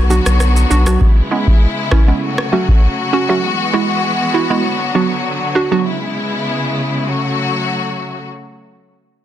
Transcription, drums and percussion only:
0.10 shaker soft
0.26 cross-stick medium
0.26 shaker medium
0.40 cross-stick medium
0.40 shaker medium
0.56 shaker medium
0.71 shaker soft
0.87 cross-stick medium
0.87 shaker medium
1.01 kick loud
1.47 kick loud
1.92 kick loud
1.92 cross-stick medium
2.38 cross-stick medium
2.68 kick medium

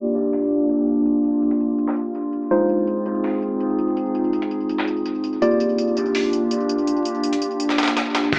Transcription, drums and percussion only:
0.15 tambourine medium
0.33 open hi-hat medium
0.51 tambourine medium
0.69 tambourine medium
0.87 tambourine medium
1.06 tambourine medium
1.24 tambourine medium
1.42 tambourine medium
1.51 closed hi-hat soft
1.60 tambourine medium
1.78 tambourine medium
1.88 snare soft
1.97 tambourine medium
2.15 tambourine medium
2.33 tambourine medium
2.51 tambourine medium
2.69 tambourine medium
2.87 tambourine medium
3.06 tambourine medium
3.24 open hi-hat medium
3.42 tambourine medium
3.60 tambourine medium
3.79 tambourine medium
3.97 tambourine medium
4.15 tambourine medium
4.33 tambourine medium
4.42 closed hi-hat soft
4.51 tambourine medium
4.69 tambourine medium
4.78 snare soft
4.88 tambourine medium
5.06 tambourine medium
5.24 tambourine medium
5.42 tambourine medium
5.60 tambourine medium
5.78 tambourine medium
5.97 tambourine medium
6.15 open hi-hat medium
6.33 tambourine medium
6.51 tambourine medium
6.69 tambourine medium
6.87 tambourine medium
7.05 tambourine medium
7.24 tambourine medium
7.33 closed hi-hat soft
7.42 tambourine medium
7.60 tambourine medium
7.69 snare soft
7.78 snare medium
7.78 tambourine medium
7.83 snare medium
7.83 tambourine medium
7.87 snare loud
7.87 tambourine medium
7.97 snare loud
7.97 tambourine medium
8.15 snare loud
8.15 tambourine medium
8.32 kick loud
8.32 closed hi-hat loud
8.32 crash medium

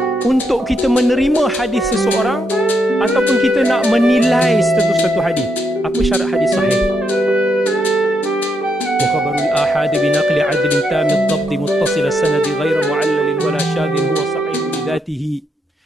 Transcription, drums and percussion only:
0.21 maracas medium
0.40 maracas medium
0.78 maracas medium
0.96 maracas medium
1.35 maracas medium
1.54 maracas medium
1.92 maracas medium
2.11 maracas medium
2.50 maracas medium
2.69 maracas medium
3.08 maracas medium
3.27 maracas medium
3.65 maracas medium
3.84 maracas medium
4.22 maracas medium
4.41 maracas medium
4.80 maracas medium
4.99 maracas medium
5.37 maracas medium
5.56 maracas medium
5.95 maracas medium
6.14 maracas medium
6.52 maracas medium
6.71 maracas medium
7.09 maracas medium
7.66 maracas medium
7.85 maracas medium
8.23 maracas medium
8.42 maracas medium
8.81 maracas medium
9.00 maracas medium
9.38 maracas medium
9.57 maracas medium
9.94 maracas medium
10.14 maracas medium
10.52 maracas medium
10.71 maracas medium
11.09 maracas medium
11.29 maracas medium
11.67 maracas medium
11.86 maracas medium
12.25 maracas medium
12.44 maracas medium
12.83 maracas medium
13.02 maracas medium
13.40 maracas medium
13.59 maracas medium
13.97 maracas medium
14.16 maracas medium
14.54 maracas medium
14.73 maracas medium

